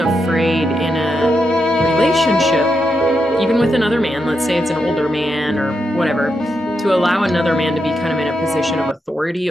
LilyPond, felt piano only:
\new Staff \with { instrumentName = "Felt piano" } { \time 3/4 \key gis \minor \tempo 4 = 102 << { gis''2 ais'4 | b'4 cis''4 b'8 ais'8 | gis'2~ gis'8 r8 | r2. |
r2. | } \\ { fis,4 cis'4 <b e''>4 | e,4 cis'4 <gis' e''>4 | e,4 b4 <gis' dis''>4 | gis,8 b8 dis''8 b8 gis'8 b8 |
fis,8 cis'8 e''8 cis'8 b'8 cis'8 | } >> }